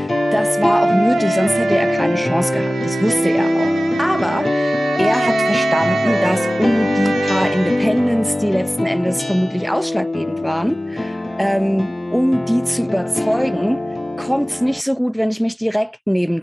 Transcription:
0.09 D3 F4 D5
0.37 D4
0.64 F4 F5
0.89 A3
1.18 D4 E5
1.44 A2 D5
1.71 F4
1.99 D4 C5
2.25 C3 C4 E4
2.53 G3
2.81 C4
3.08 E3
3.37 G3
3.63 G2
3.91 C4
4.19 G3
4.42 D3 F#4 D5
4.73 C4
4.97 E4 F#5
5.14 F#4
5.26 A3 E5
5.54 C4
5.79 A2
6.06 E3 D5
6.33 F#3 C5
6.61 G2 D3 B3 D4 G4 B4
6.88 B3
7.15 B3
7.27 D4
7.41 D3
7.69 B3
7.97 G2
8.25 D4
8.52 B3
8.78 C3 E4
9.06 B3
9.19 D4
9.60 E3
10.13 G2
10.69 G3
10.96 F2 F3 A3 C4 E4
11.25 C4
11.79 F3
12.32 C3
12.89 A3
13.15 F2 D3 A3 C4 F4
13.42 C4
13.95 D3
14.51 F2

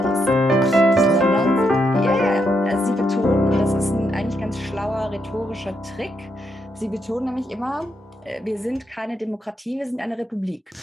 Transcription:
0.04 G3 D4 F4
0.27 C3 C5
0.50 G3 C4 E4 D5
0.73 G3 C4 E4 E5
0.97 G3 C4 E4 D5
1.21 G3 C4 E4 C5
1.45 G3 C4 E4
1.57 A4
1.70 C3 G4
1.94 G3 D4 F4
2.07 C5
2.19 G3 D4 F4 B4
2.46 G3 D4 F4
2.72 G3 D4 F4
2.98 G3 D4 F4
3.23 C2 G2 E3 G3 C4 E4 C5

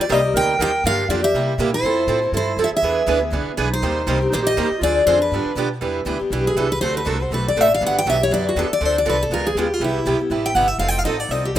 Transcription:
0.00 F4 D5
0.09 C2 D#3 G3 A#3 C4 D#4 G4 A#4 C5 D#5
0.24 C4 G4 A#4
0.34 D2 D#3 G3 A#3 C4 D#4 G4 A#4 C5 G5
0.59 D#2 D#3 G3 A#3 C4 D#4 G4 A#4 C5 G5
0.84 G2 D3 F3 A#3 D4 G4 A#4 F5
1.08 F2 D3 F3 A#3 D4 F4 G4 D5
1.23 A#3 D4 G4 E5
1.34 C3 G3 A#3 E4 G4
1.58 A#2 C3 G3 A#3 E4 G4
1.72 E4 C5
1.83 F2 F3 C4 E4 A4
2.07 A2 F3 C4 E4 A4
2.22 C4 E4 A4
2.32 G2 F3 C4 E4 A4
2.37 C5
2.56 F2 F3 C4 E4 A4
2.64 E5
2.71 G#4, muted upright bass stroke
2.77 E5
2.82 E2 E3 B3 D4 G#4 B4
3.06 D2 E3 B3 D4 G#4 B4
3.19 B3 D4 G#4
3.30 C#2 E3 B3 D4 G#4 B4
3.46 muted upright bass stroke
3.57 B1 E3 B3 D4 G#4 B4
3.70 D#4 C5
3.82 D#2 D#3 G3 A#3 C4 D#4 G4 A#4 C5
4.06 C2 D#3 G3 A#3 C4 D#4 G4 A#4 C5
4.21 C4 G4 A#4
4.30 A#1 D#3 G3 A#3 C4 D#4 G4 A#4 B4 C5
4.34 C5
4.43 G4 D#5
4.57 D#2 D#3 G3 A#3 C4 D#4 G4 A#4 C5
4.70 muted upright bass stroke
4.79 D2 D3 F3 C4 D4 F4
4.83 G#4 D5
5.04 F2 D3 F3 C4 D4 F4 C5
5.08 G#4
5.17 D4 G#4
5.22 C4 B4
5.31 G2 D3 F3 B3 D4 G4
5.45 muted upright bass stroke
5.55 B2 D3 F3 B3 D4 G4
5.81 E2 E3 G3 B3 D4 E4 G4 B4
6.05 D2 E3 G3 B3 D4 E4 G4 B4
6.19 B3 D4 G4, muted upright bass stroke
6.30 B1 E3 G3 B3 D4 E4 G4 B4
6.47 G#4
6.55 C2 E3 G3 B3 D4 E4 G4 A4 B4
6.72 B4
6.80 D2 D3 A3 C4 F#4 A4 C5
6.97 B4
7.05 C2 D3 A3 C4 F#4 A4 A#4
7.20 C4 F#4 A4 C5
7.31 B1 D3 A3 C4 F#4 A4 B4
7.48 D5
7.55 A1 D3 A3 C4 F#4 A4
7.61 E5
7.74 F5
7.81 G1 D3 F#3 B3 D4 G4
7.87 F#5
7.99 G5
8.06 B1 D3 F#3 B3 D4 G4 E5
8.20 B3 D4 G4 C#5
8.30 F#2 D3 F#3 B3 D4 G4 D5
8.49 F#4
8.56 E2 D3 F#3 B3 D4 G4 A4
8.70 D5, muted upright bass stroke
8.81 D2 D3 F3 C4 D4 A4
8.85 C5
8.98 D5
9.05 C2 D3 F3 C4 D4 A4
9.09 B4
9.20 C4 D4 A4
9.30 C#2 C#3 G#3 B3 F4 G#4 A#4
9.47 G#4
9.55 D#2 C#3 G#3 B3 F4 G4 G#4
9.74 F4
9.80 C2 C3 G3 B3 E4 G4
9.84 E4
10.06 B1 C3 G3 B3 E4 G4
10.19 B3 E4 G4
10.30 A1 C3 G3 B3 E4 G4
10.46 G5
10.55 G1 C3 G3 B3 E4 G4 F#5
10.68 E5
10.78 F1 F3 C4 D#4 A4 F5
10.88 G5
10.99 F5
11.04 A1 F3 C4 D#4 A4 D#5
11.19 C4 D#4 A4 D5
11.29 C2 F3 C4 D#4 A4 D#5
11.45 G4
11.55 D2 F3

